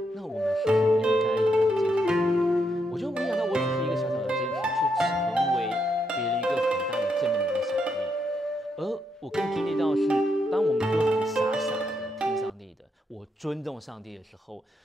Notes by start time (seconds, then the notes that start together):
Already playing: G3 G4
0.28 D5 F5
0.65 A2 A4
1.01 C5
1.33 A4 C5
1.46 A4
1.53 A4
1.62 A4
1.70 G4 A4
1.76 A4
1.85 A4
1.97 A4
2.05 F3 F4
3.14 D5
3.24 D5 F5
3.33 D5
3.51 C5
3.55 C3 C5
3.88 D5
4.24 C5
4.29 C5
4.60 A5
4.97 F3 F5
5.35 G5
5.71 F5
6.08 F5
6.43 C5
6.50 C5
6.57 C5
6.63 C5
6.71 C5
6.80 C5
6.93 D5
6.97 D5
7.02 D5
7.10 D5
7.17 D5
7.26 D5
7.34 D5
7.40 D5
7.48 C5 D5
7.55 D5
7.62 D5
7.69 D5
7.78 F5
7.87 D5
9.31 G3 A4
9.37 G4
9.56 D4
10.10 G4
10.46 A4
10.80 A2 A4
10.92 A4
11.00 A4
11.07 A4
11.11 A4
11.21 A4
11.36 C5
11.53 D5
11.60 D5
11.68 D5
11.75 D5
11.81 D5
11.88 D5
12.21 G4